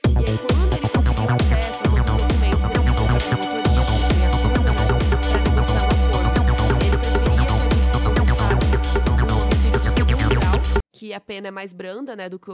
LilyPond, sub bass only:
\new Staff \with { instrumentName = "Sub bass" } { \clef bass \time 4/4 \key b \minor \tempo 4 = 133 r1 | r8 b,,16 b,,16 r8 b,,16 b,,16 r8 b,,16 b,,16 r4 | r8 b,,16 b,,16 r8 b,,16 b,,16 r8 b,,16 b,,16 r8 b,,16 b,,16 | r8 b,,16 b,,16 r8 b,,16 b,,16 r8 b,,16 b,,16 r8 b,,16 b,,16 |
r8 b,,16 b,,16 r8 b,,16 b,,16 r8 b,,16 b,,16 r8 b,,16 b,,16 | r8 b,,16 b,,16 r8 b,,16 b,,16 r8 b,,16 b,,16 r8 b,,16 b,,16 | }